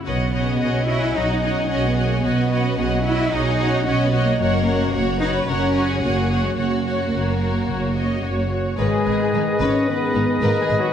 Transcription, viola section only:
\new Staff \with { instrumentName = "Viola section" } { \time 4/4 \key gis \minor \tempo 4 = 110 <fis' cis''>8 <fis' cis''>8 <fis' cis''>8 <fis' cis''>8 <fis' cis''>8 <fis' cis''>8 <fis' cis''>8 <fis' cis''>8 | <fis' cis''>8 <fis' cis''>8 <fis' cis''>8 <fis' cis''>8 <fis' cis''>8 <fis' cis''>8 <fis' cis''>8 <fis' cis''>8 | <fis' cis''>8 <fis' cis''>8 <fis' cis''>8 <fis' cis''>8 <fis' cis''>8 <fis' cis''>8 <fis' cis''>8 <fis' cis''>8 | <fis' cis''>8 <fis' cis''>8 <fis' cis''>8 <fis' cis''>8 <fis' cis''>8 <fis' cis''>8 <fis' cis''>8 <fis' cis''>8 |
gis4. cis'8 b4 \tuplet 3/2 { ais8 gis8 fis8 } | }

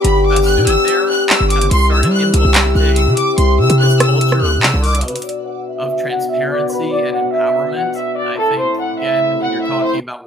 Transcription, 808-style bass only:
\new Staff \with { instrumentName = "808-style bass" } { \clef bass \time 4/4 \key b \phrygian \tempo 4 = 144 g,,4~ g,,16 b,16 g,,16 r4. g,,8. | c,8. g8. c,16 c,8. c,8. c16 r8 | c,8 c16 c4.~ c16 d,16. c16. c,8. | r1 |
r1 | r1 | }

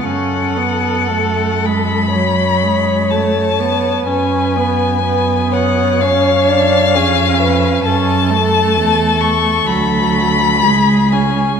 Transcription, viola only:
\new Staff \with { instrumentName = "Viola" } { \time 4/4 \key fis \minor \tempo 4 = 63 cis'8 b8 a8 gis8 fis8 gis8 a8 b8 | cis'8 b8 b4 cis'8 d'8 cis'4 | cis'8 a4. fis4 gis8 cis'8 | }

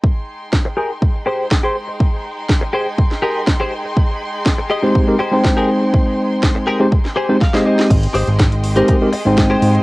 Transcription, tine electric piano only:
\new Staff \with { instrumentName = "Tine electric piano" } { \time 4/4 \key aes \major \tempo 4 = 122 r1 | r1 | r4. r16 <aes c' ees' g' c''>8 <aes c' ees' g' bes'>16 r16 <aes c' ees' c'' g''>4~ <aes c' ees' c'' g''>16~ | <aes c' ees' c'' g''>4.~ <aes c' ees' c'' g''>16 <aes c' ees' g' c''>16 r8. <aes c' ees' g' c''>16 r16 <aes c' ees' g' ees''>8. |
r4. r16 <aes c' ees' g' c''>8 <aes c' ees' g' bes'>16 r16 <aes c' ees' c'' g''>4~ <aes c' ees' c'' g''>16 | }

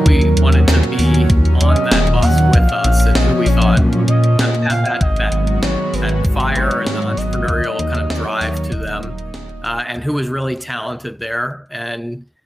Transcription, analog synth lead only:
\new Staff \with { instrumentName = "Analog synth lead" } { \time 4/4 \key ees \minor \tempo 4 = 97 bes'4. r4 ees''4 ges''8 | f''4 ees''8 des''8 r8 ees''4 f''8 | ees''4 des''8 ces''8 r8 des''4 ees''8~ | ees''4 des''4 ees''2~ |
ees''2. r4 | }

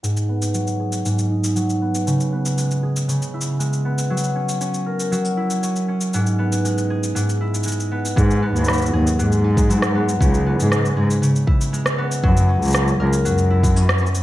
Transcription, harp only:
\new Staff \with { instrumentName = "Harp" } { \time 4/4 \key gis \minor \tempo 4 = 118 gis,8 b8 fis8 gis'8 gis,8 dis'8 fis8 b8 | cis8 b8 gis8 gis'8 cis8 e'8 gis8 b8 | fis8 cis'8 cis'8 ais'8 fis8 e'8 cis'8 cis'8 | gis,8 b8 gis8 gis'8 gis,8 e'8 gis8 b8 |
gis,8 b8 fis8 gis'8 gis,8 dis'8 fis8 b8 | cis8 b8 gis8 gis'8 cis8 e'8 gis8 b8 | fis8 cis'8 cis'8 ais'8 fis8 e'8 cis'8 cis'8 | }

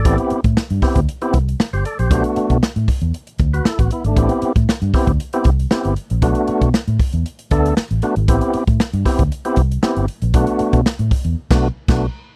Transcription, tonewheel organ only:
\new Staff \with { instrumentName = "Tonewheel organ" } { \time 4/4 \key a \dorian \tempo 4 = 117 << { <a' d''>16 r2. <g' c''>16 <a' d''>16 <g' c''>16~ | <g' c''>16 r2 r8 <fis' b'>16 <e' a'>16 <b fis'>16 <b e'>16 <a d'>16~ | <a d'>16 r2. r8. | r1 |
r1 | r1 | } \\ { <b c' e' g'>8. r8. <b c' e' g'>16 r8 <b c' e' g'>16 r4. | <a b d' fis'>4 r2. | <b c' e' g'>8. r8. <b c' e' g'>16 r8 <b c' e' g'>16 r8 <b c' e' g'>8 r8 | <a b d' fis'>4 r4. <a b d' a'>8 r8 <a b d' fis'>16 r16 |
<b c' e' g'>8. r8. <b c' e' g'>16 r8 <b c' e' g'>16 r8 <b c' e' g'>8 r8 | <a b d' fis'>4 r4 r16 <a b d' fis'>8 r16 <a b d' fis'>8 r8 | } >> }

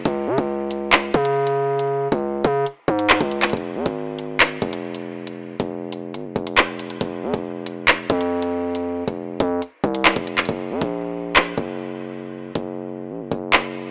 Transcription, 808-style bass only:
\new Staff \with { instrumentName = "808-style bass" } { \clef bass \time 4/4 \key f \phrygian \tempo 4 = 138 des,8 des16 des,4.~ des,16 des4.~ | des8. des,8. des8 r8 aes,8. des,8. | f,,8 f,16 aes,,4.~ aes,,16 f,,4.~ | f,,8. f,,4~ f,,16 aes,,16 f,,16 f,,4. |
f,,8 f,16 f,,4.~ f,,16 f,4.~ | f,8. f,,8. f,8 r8 c,8. f,,8. | ges,,8 ges,16 bes,,4.~ bes,,16 ges,,4.~ | ges,,8. ges,,4~ ges,,16 bes,,16 ges,,16 ges,,4. | }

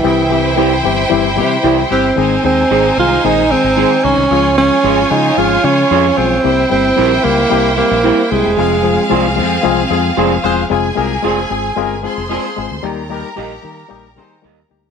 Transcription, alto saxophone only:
\new Staff \with { instrumentName = "Alto saxophone" } { \time 4/4 \key f \minor \tempo 4 = 113 e4. r2 c'8~ | c'8 c'4 f'8 ees'8 c'4 des'8~ | des'8 des'4 ees'8 f'8 des'4 c'8~ | c'8 c'4 bes4 bes4 aes8~ |
aes4. r2 r8 | r1 | r1 | }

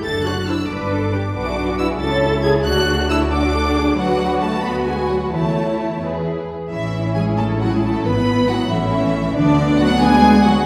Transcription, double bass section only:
\new Staff \with { instrumentName = "Double bass section" } { \clef bass \time 6/8 \key g \lydian \tempo 4. = 91 fis,,4. g,,4. | \key a \major b,,4. cis,4. | d,2. | d,2. |
e,4. e,4 r8 | a,,2. | gis,,4. a,,4. | d,2. | }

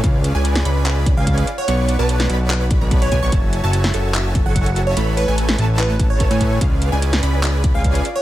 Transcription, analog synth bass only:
\new Staff \with { instrumentName = "Analog synth bass" } { \clef bass \time 4/4 \key cis \phrygian \tempo 4 = 146 cis,8. cis,8. cis,4~ cis,16 cis,8. r8 | b,,8. b,,8. b,,4~ b,,16 b,,8. b,,16 b,,16 | fis,,8. fis,,8. fis,,4~ fis,,16 fis,,4~ fis,,16 | a,,8. a,,8. a,,4.~ a,,16 a,8. |
cis,8. cis,8. cis,4~ cis,16 cis,8. r8 | }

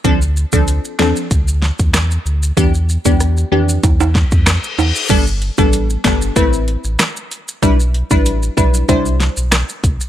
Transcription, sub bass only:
\new Staff \with { instrumentName = "Sub bass" } { \clef bass \time 4/4 \key e \phrygian \tempo 4 = 95 d,8. d,8 r16 e,16 r16 d,8. e,8. d,8 | e,8. e,8. f,8 e,8. f,8 r16 e,16 r16 | g,,8. a,,8. g,,8 a,,8. a,,16 r4 | b,,8. a,,8. b,,8 c,8. b,,8 r16 c,16 r16 | }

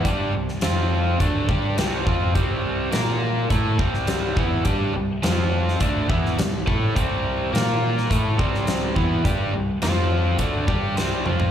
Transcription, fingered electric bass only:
\new Staff \with { instrumentName = "Fingered electric bass" } { \clef bass \time 4/4 \key c \mixolydian \tempo 4 = 104 g,8 c,8 f,4 d,8 g,8 c,8 f,8 | c,4 bes,4 a,8 c,4 e,8 | g,8 c,8 f,4 d,8 e,8 c,8 a,8 | c,4 bes,4 a,8 c,4 e,8 |
g,8 c,8 f,4 d,8 g,8 c,8 f,8 | }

